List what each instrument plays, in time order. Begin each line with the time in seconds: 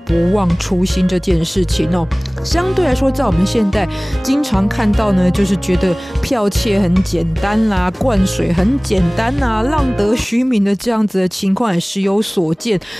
Already playing: trombone A#3
0.09 fingered electric bass A#1, clean electric guitar F4 A#4 C#5, kick, open hi-hat
0.50 kick, cross-stick, hi-hat pedal
0.90 clean electric guitar F4 A#4 C#5, kick, closed hi-hat
1.31 kick
1.55 fingered electric bass G#1
1.70 fingered electric bass A#1, clean electric guitar D#4 G#4 C5, kick, closed hi-hat
2.11 fingered electric bass C2, kick, cross-stick
2.50 fingered electric bass A#1, trombone C4, clean electric guitar D#4 G#4 C5, kick, open hi-hat
2.76 muted clean electric guitar stroke
2.92 fingered electric bass G#1, kick, hi-hat pedal
3.32 fingered electric bass A#1, clean electric guitar D#4 G#4 C5, trombone D#4, kick, open hi-hat
3.73 fingered electric bass G#1, trombone D#4, kick, cross-stick, hi-hat pedal
4.12 trombone C4, clean electric guitar D#4 G#4 C5, kick, closed hi-hat
4.54 fingered electric bass A#1, trombone A#3, kick
4.78 cross-stick
4.93 fingered electric bass C2, trombone C4, clean electric guitar F4 A#4 C#5, kick, closed hi-hat
5.35 trombone C#4, kick, cross-stick
5.74 clean electric guitar F4 A#4 C#5, kick, open hi-hat
5.99 muted clean electric guitar stroke
6.15 kick, hi-hat pedal
6.55 fingered electric bass A#1, clean electric guitar F4 A#4 C#5, kick, closed hi-hat
6.96 fingered electric bass G#1, kick, cross-stick
7.36 clean electric guitar F4 A#4 C#5, kick, open hi-hat
7.76 kick, hi-hat pedal
8.02 fingered electric bass G#1
8.17 fingered electric bass A#1, clean electric guitar D#4 G#4 C5, kick, open hi-hat
8.57 fingered electric bass C2, kick, cross-stick, hi-hat pedal
8.97 fingered electric bass A#1, clean electric guitar D#4 G#4 C5, kick, open hi-hat
9.01 trombone F4
9.21 muted clean electric guitar stroke
9.35 trombone G4, kick, hi-hat pedal
9.39 fingered electric bass G#1, trombone F4
9.78 fingered electric bass A#1, clean electric guitar D#4 G#4 C5, kick, closed hi-hat
10.05 trombone D#4
10.19 fingered electric bass G#1, kick, cross-stick